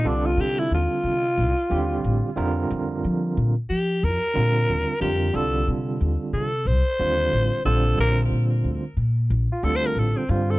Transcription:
0.04 C2 D3 G3 C4 D4 F4 A4
0.26 F4
0.37 C3 G4
0.60 E4
0.71 D#2 F4
1.04 C3
1.38 C2
1.70 D#2 D3 G3 C4 F4 G4
2.04 A1
2.36 F2 D3 G3 C4 F4 A#4
2.70 F2
3.04 F3
3.37 A#2
3.70 F3 G4
4.03 F2 A#4
4.34 A#2 D3 G3 C4 F4 A#4
4.69 D#2
5.00 F2 D3 G3 C4 F4 G4 A#4
5.33 C2 D3 G3 C4 F4 A4
5.68 C3
6.01 D#2
6.33 C3 A4
6.65 C2 C5
6.99 D#2 D3 G3 C4 F4 C5
7.32 A1
7.65 A#1 D3 G3 C4 F4 A4 C5
7.98 A#1 A#4
8.31 A#2
8.64 D2
8.97 A#2
9.30 A#1
9.52 F4
9.63 D2 D3 G3 C4 F4 A4
9.76 C5
9.86 A#4
9.95 A1 A4
10.17 C4
10.29 G2 D3 G3 C4 F4 C5
10.51 A4

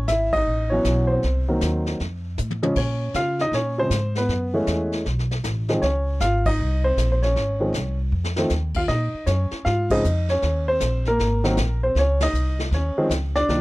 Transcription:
0.08 G#1 E4 E5, snare, hi-hat pedal
0.33 D#5, kick, ride
0.37 D#4
0.46 A1, brush sweep
0.70 E3 F#3 B3 C#4 C#5
0.84 B1, snare, hi-hat pedal
1.07 C5
1.12 C4
1.23 C2, brush sweep, snare
1.48 D#3 F#3 A#3 C4
1.61 D#2, snare, hi-hat pedal
1.86 snare
2.00 F2, brush sweep, snare
2.38 A2, hi-hat pedal, mid tom
2.51 high tom
2.62 C#3 F3 G#3 C#4, high tom
2.76 A#2 C#4 C#5, brush sweep, kick, snare, crash
3.14 C#3 F4 F5, snare, hi-hat pedal
3.39 D#4 D#5, snare
3.52 A#2 C#4 C#5, brush sweep, snare
3.78 C#3 F3 G#3 C4 C5
3.90 G#2, snare, hi-hat pedal
4.15 B3 B4, snare
4.28 F#2, brush sweep, snare
4.54 E3 G#3 A3 C#4
4.67 E2, snare, hi-hat pedal
4.92 snare
5.05 B1, brush sweep, snare
5.19 snare
5.31 snare
5.44 A1, snare, hi-hat pedal
5.68 D#3 F3 G#3 C4, snare
5.82 C#2 C#4 C#5, brush sweep, snare
6.20 G#1 F4 F5, snare, hi-hat pedal
6.46 D#4 D#5, kick, ride
6.59 C2, brush sweep
6.84 C4 C5
6.97 A#1, snare, hi-hat pedal
7.12 C5
7.22 C#4 C#5, snare
7.35 G#1, brush sweep, snare
7.60 D#3 F3 G#3 C4
7.73 C2, snare, hi-hat pedal
8.12 F2
8.24 snare
8.36 D#3 F3 A3 C4, snare
8.49 D#2, snare, hi-hat pedal
8.74 F4 F5, kick, crash
8.88 A#2 D#4 D#5, brush sweep, snare
9.14 muted upright bass stroke
9.26 F#2 C#4 C#5, snare, hi-hat pedal
9.51 muted upright bass stroke, snare
9.65 G#2 F4 F5, brush sweep, snare
9.90 C#3 F3 G#3 C4 D#4 D#5, kick, ride
10.04 F2, hi-hat pedal
10.29 C#4 C#5, snare
10.42 D#2, brush sweep, snare
10.68 C4 C5
10.80 A#1, snare, hi-hat pedal
11.05 A#4, snare
11.10 A#3
11.19 G#1, brush sweep, snare
11.44 D#3 F#3 A#3 C4, snare
11.57 A#1, snare, hi-hat pedal
11.83 C4 C5
11.95 C#2 C#5, brush sweep, snare
12.00 C#4
12.20 D#4 D#5, snare, ride
12.33 C2, hi-hat pedal
12.59 snare
12.71 D#2 C#4 C#5, brush sweep, snare
12.97 D#3 F3 G#3 C4, muted upright bass stroke
13.10 C#2, snare, hi-hat pedal
13.35 D4 D5, snare
13.49 C2 D#3 F3 A#3 D4, brush sweep, snare

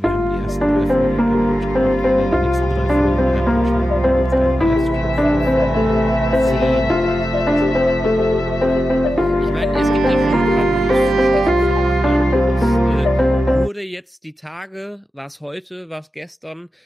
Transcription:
0.04 G1 D3 G3 A#3 F4 G4
0.19 G4
0.48 D5
0.61 D4 G4
0.76 G4
0.90 C4 G5
1.18 A#3 F4
1.33 G4
1.48 G4
1.62 G4
1.75 C4 G4
1.90 G4
2.04 C4
2.19 D5
2.32 C2 C3 F3 F4 G4
2.48 G4
2.62 G5
2.89 D4 F4
3.04 G4
3.18 C4 G4
3.33 G4
3.46 A#3 G4
3.61 G4
3.90 D5
4.04 C4 G4
4.19 G4
4.32 C4 G5
4.60 A1 E3 A3 E4 E5
4.76 G4
4.90 G4
5.04 G4
5.18 D4 G4
5.33 G4
5.46 C4
5.62 D5
5.76 A3 G4
5.90 G4
6.04 G5
6.33 C4 E4
6.47 G4
6.61 C4 G4
6.75 G4
6.90 F1 F3 F4 G4
7.04 G4
7.33 D5
7.47 D4 G4
7.61 G4
7.75 C4 G5
8.04 A3 F4
8.18 G4
8.32 G4
8.47 G4
8.61 C4 G4
8.76 G4
8.90 C4
9.04 D5
9.18 G1 D3 G3 A#3 F4 G4
9.33 G4
9.62 D5
9.75 D4 G4
9.90 G4
10.04 C4 G5
10.32 A#3 F4
10.47 G4
10.61 G4
10.75 G4
10.90 C4 G4
11.04 G4
11.18 C4
11.33 D5
11.46 C2 C3 F3 F4 G4
11.62 G4
11.76 G5
12.04 D4 F4
12.19 G4
12.32 C4 G4
12.48 G4
12.61 A#3 G4
12.76 G4
13.05 D5
13.19 C4 G4
13.33 G4
13.47 C4 G5

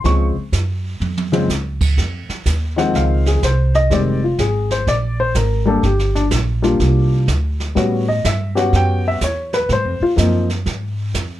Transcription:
0.04 C#2 C#3 F3 G#3 C4 C#6, brush sweep, kick, snare
0.37 muted upright bass stroke
0.52 F#2, kick, snare, hi-hat pedal
1.00 F2, mid tom
1.17 mid tom
1.32 C#3 F3 G#3 C4, mid tom
1.48 C#2, snare, hi-hat pedal
1.81 kick, crash
1.97 F2, brush sweep, kick, snare
2.29 muted upright bass stroke, snare
2.46 D#2, kick, snare, hi-hat pedal
2.76 D#3 F3 G#3 C4 F#5, snare
2.94 C#2 F5, brush sweep, kick, snare
3.26 G#4, snare
3.42 C2 C5, kick, snare, hi-hat pedal
3.74 D#5, snare
3.90 F1 D#3 G3 G#3 C4 D5, brush sweep, kick, snare
4.24 F4
4.39 G#1 G#4, kick, snare, hi-hat pedal
4.70 C5, snare
4.87 A#1 D5, brush sweep, kick, snare
5.20 C5
5.35 G#1 A#4, kick, snare, hi-hat pedal
5.65 G3 A#3 D4 G4 A4
5.83 G1 G4, brush sweep, kick, snare
5.99 snare
6.15 D4, snare
6.31 A#1, kick, snare, hi-hat pedal
6.62 G3 A#3 D4 F4, snare
6.80 C2, brush sweep, kick, snare
7.28 D2, kick, snare, hi-hat pedal
7.60 snare
7.75 A2 G3 B3 C#4 F#4, brush sweep, kick, snare
8.08 D#5
8.25 G2 E5, kick, snare, hi-hat pedal
8.55 B3 C#4 F#4 G4 F#5, snare
8.73 F#2 G5, brush sweep, kick, snare
9.08 E5
9.21 E2 C#5, kick, snare, hi-hat pedal
9.53 B4, snare
9.69 G#2 C5, brush sweep, kick, snare
9.85 F2
10.00 D#2 F4
10.16 F#2 F3 A#3 C4 D#4, kick, snare, hi-hat pedal
10.49 snare
10.66 G#2, brush sweep, kick, snare
11.14 F2, kick, snare, hi-hat pedal

